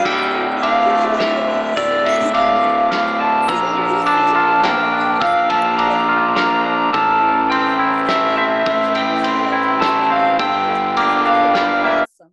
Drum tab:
CC |x-----|------|------|------|
RD |--x-x-|xxx-x-|x-x-x-|xxx-x-|
SD |----o-|----o-|----o-|----o-|
BD |o-----|o-----|o-----|o-----|

CC |------|------|------|
RD |x-x-x-|xxx-x-|x-x-x-|
SD |----o-|----o-|----o-|
BD |o-----|o-----|o-----|